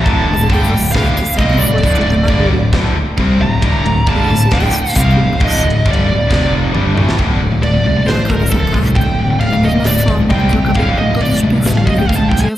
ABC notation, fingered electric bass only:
X:1
M:4/4
L:1/8
Q:1/4=135
K:Dm
V:1 name="Fingered electric bass" clef=bass
D,,, D,,, G,,, D,,, D,,, z C,, D,,, | D,,, D,,, G,,, D,,, D,,, z C,, D,,, | D,,, D,,, G,,, D,,, D,,, z C,, D,,, | D,,, D,,, G,,, D,,, F,,,2 G,,, A,,, |
D,,, D,,, D,,, C,, A,,, D,,, D,,, C,, | D,,, D,,, D,,,2 D,,,2 C,, C,, | D,,, D,,, D,,, C,, A,,, D,,, D,,, C,, |]